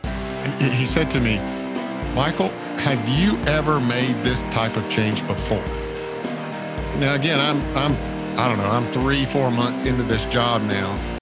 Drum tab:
CC |xxxxxxxx|xxxxxxxx|xxxxxxxx|xxxxxxxx|
SD |--o---o-|--oo--oo|--oo--oo|--o---o-|
BD |o--oo--o|---oo--o|---oo---|o--oo---|

CC |xxxxxxxx|
SD |--oo--o-|
BD |o--oo--o|